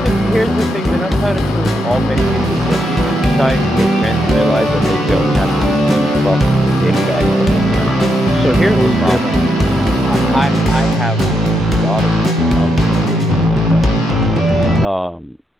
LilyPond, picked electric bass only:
\new Staff \with { instrumentName = "Picked electric bass" } { \clef bass \time 4/4 \key a \dorian \tempo 4 = 113 a,,8. e,8 r16 e,16 r16 g,,8. a,,8 r16 a,,8 | e,,8. b,,8 r16 b,,16 r16 d,8. e,,8 r16 e,,8 | d,8. a,,8 r16 a,,16 r16 c,8. d,8 r16 d,8 | c,8. g,8 r16 g,16 r16 a,,8. c,8 r16 ais,,8 |
a,,8. e,8 r16 e,16 r16 g,,8 c,8 b,,8 a,,8 | a,,8 r8 g,,16 a,,8 a,,8 r16 a,,8 r16 e,8. | a,,8 r8 g,,16 a,,8 a,,8 r16 a,,8 r16 f,,8. | }